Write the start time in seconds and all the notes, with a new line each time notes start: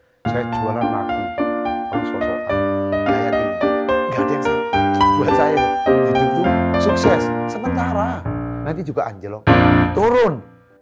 0.25 A#2 F5
0.53 A5
0.81 A#3 D4 F4 G5
1.09 F5
1.38 A#3 D4 F4 D5
1.65 G5
1.93 A#3 D4 F4 F5
2.21 D#5
2.49 G2 D5
2.92 D#5
3.06 A#3 D4 G4 F5
3.33 D#5
3.61 A#3 D4 G4 D5
3.89 C5
4.17 A#3 D4 G4
4.45 A#4
4.73 G2 G5
5.01 B5
5.28 B3 D4 G4 A5
5.57 G5
5.86 C3 A#3 C4 G4 D#5
6.15 G5
6.44 F2 A3 C4 F4 F5
6.74 D5
6.89 C5
7.04 A#2 D4 F4 A#4
7.65 F2
8.25 A#1
9.47 A#1 F2 F3 A#3 D4 F4